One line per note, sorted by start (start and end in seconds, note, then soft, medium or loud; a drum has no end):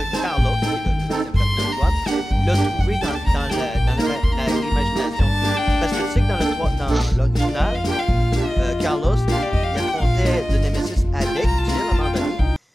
0.00 0.15 A5 loud
0.12 0.25 C4 medium
0.12 0.26 D#4 medium
0.12 0.26 C5 medium
0.12 1.10 G5 loud
0.12 snare medium
0.38 0.67 A2 medium
0.38 kick medium
0.62 0.74 C4 medium
0.62 0.74 D#4 medium
0.62 0.74 A4 medium
0.62 snare medium
0.86 1.00 D#3 medium
0.86 kick medium
0.98 snare soft
1.09 1.21 C4 medium
1.09 1.22 D#4 medium
1.09 1.22 A4 medium
1.09 snare medium
1.34 1.63 G2 medium
1.34 1.74 C6 loud
1.34 kick medium
1.58 1.71 A#3 medium
1.58 1.71 D4 medium
1.58 1.71 G4 medium
1.58 snare medium
1.72 2.09 A#5 loud
1.82 1.97 D2 medium
1.82 kick medium
1.94 snare soft
2.06 2.19 A#3 medium
2.06 2.19 D4 medium
2.06 2.20 G4 medium
2.06 2.33 F#5 medium
2.06 snare medium
2.30 2.60 G2 medium
2.30 2.81 G5 medium
2.30 kick medium
2.54 2.67 A#3 medium
2.54 2.68 D4 medium
2.54 2.68 G4 medium
2.54 snare medium
2.78 3.00 F#2 medium
2.78 2.89 F#5 medium
2.78 kick medium
2.90 3.03 G5 medium
3.01 3.25 D2 medium
3.01 3.14 A#3 medium
3.01 3.15 D4 medium
3.01 3.15 G4 medium
3.01 3.09 A5 medium
3.01 snare medium
3.08 3.16 G5 medium
3.15 3.26 A5 medium
3.26 3.56 D#2 medium
3.26 5.16 A#3 medium
3.26 3.38 A#5 medium
3.26 kick medium
3.38 3.51 A5 medium
3.49 3.63 A#3 medium
3.49 3.63 D#4 medium
3.49 3.63 G4 medium
3.49 3.72 G5 medium
3.49 snare medium
3.73 3.90 A#1 medium
3.73 3.88 G5 medium
3.73 kick medium
3.87 3.99 A5 medium
3.98 4.11 A#3 medium
3.98 4.11 D#4 medium
3.98 4.11 A#4 medium
3.98 4.08 A#5 medium
3.98 snare medium
4.06 4.16 C6 medium
4.15 4.25 A#5 medium
4.23 4.52 D#2 medium
4.23 4.34 C6 medium
4.23 kick medium
4.32 4.41 A#5 medium
4.39 4.48 C6 medium
4.46 4.60 A#3 medium
4.46 4.60 D#4 medium
4.46 4.60 G4 medium
4.46 4.57 A#5 medium
4.46 snare medium
4.56 4.64 C6 medium
4.63 4.96 A#5 medium
4.71 4.86 F#2 loud
4.71 kick medium
4.84 snare soft
4.94 5.07 A#3 medium
4.94 5.07 D#4 medium
4.94 5.08 G4 medium
4.94 snare medium
5.13 5.21 A#5 medium
5.19 5.48 G2 medium
5.19 6.84 D4 loud
5.19 5.58 A5 loud
5.19 kick medium
5.42 5.55 A#3 medium
5.42 5.56 D4 medium
5.42 5.56 G4 medium
5.42 snare medium
5.57 5.91 G5 loud
5.67 5.82 D2 medium
5.67 kick medium
5.67 snare soft
5.80 snare soft
5.91 6.04 A#3 medium
5.91 6.04 D4 medium
5.91 6.05 G4 medium
5.91 6.15 F#5 medium
5.91 snare medium
6.15 6.30 G2 medium
6.15 6.85 G5 medium
6.15 kick medium
6.39 6.61 D2 medium
6.39 6.52 A#3 medium
6.39 6.53 D4 medium
6.39 6.53 A4 medium
6.39 snare loud
6.63 6.86 C2 medium
6.63 kick medium
6.63 snare soft
6.76 snare soft
6.86 7.09 A#1 medium
6.86 7.01 A#3 medium
6.86 7.01 D4 medium
6.86 7.01 A4 medium
6.86 snare soft
6.99 snare medium
7.12 7.41 A#1 medium
7.12 9.06 F4 medium
7.12 kick medium
7.35 7.49 A#3 medium
7.35 7.49 D4 medium
7.35 7.50 F4 medium
7.35 7.49 F5 medium
7.35 snare medium
7.47 7.64 D5 medium
7.47 snare soft
7.60 7.89 F2 loud
7.60 7.76 D#5 medium
7.60 kick medium
7.75 7.86 F5 medium
7.84 7.97 A#3 medium
7.84 7.97 D4 medium
7.84 7.98 G4 medium
7.84 snare medium
7.88 8.01 G5 loud
7.99 8.35 F5 medium
8.08 8.37 A#1 medium
8.08 kick medium
8.32 8.45 A#3 medium
8.32 8.46 D4 medium
8.32 8.46 G4 medium
8.32 8.81 D#5 medium
8.32 snare medium
8.57 8.85 F2 medium
8.57 kick medium
8.80 8.93 A#3 medium
8.80 8.93 D4 medium
8.80 8.94 F4 medium
8.80 snare medium
9.04 9.33 A#1 medium
9.04 10.00 G4 loud
9.04 kick medium
9.28 9.40 A#3 medium
9.28 9.41 D4 medium
9.28 9.41 F4 medium
9.28 9.44 F5 medium
9.28 snare medium
9.42 9.52 D5 medium
9.53 9.82 F2 medium
9.53 9.65 D#5 medium
9.53 kick medium
9.64 9.77 F5 medium
9.75 9.88 A#3 medium
9.75 9.88 D4 medium
9.75 9.89 F4 medium
9.75 9.89 G5 medium
9.75 snare medium
9.88 10.27 F5 medium
10.00 10.29 A#1 medium
10.00 10.69 F4 medium
10.00 kick medium
10.24 10.36 A#3 medium
10.24 10.37 D4 medium
10.24 10.37 F4 medium
10.24 10.73 D#5 medium
10.24 snare medium
10.49 10.77 G1 medium
10.49 kick medium
10.49 snare soft
10.61 snare soft
10.73 10.84 A#3 medium
10.73 10.85 D4 medium
10.73 10.85 F4 medium
10.73 snare medium
10.85 snare medium
10.96 11.25 F1 medium
10.96 12.41 F4 loud
10.96 kick medium
11.20 11.32 A3 medium
11.20 11.32 C4 medium
11.20 11.32 F4 medium
11.20 snare medium
11.24 11.38 G5 medium
11.37 11.45 A5 medium
11.44 11.72 C2 medium
11.44 11.60 A#5 medium
11.44 kick medium
11.58 11.69 A5 medium
11.67 11.79 A3 medium
11.67 11.79 C4 medium
11.67 11.80 F4 medium
11.67 11.92 A#5 medium
11.67 snare medium
11.91 12.20 F1 medium
11.91 12.02 A5 medium
11.91 kick medium
12.03 12.14 G5 medium
12.15 12.27 A3 medium
12.15 12.28 C4 medium
12.15 12.28 D4 medium
12.15 12.40 F5 medium
12.15 snare medium
12.39 12.56 C2 medium
12.39 12.56 D#4 medium
12.39 12.56 G5 medium
12.39 kick medium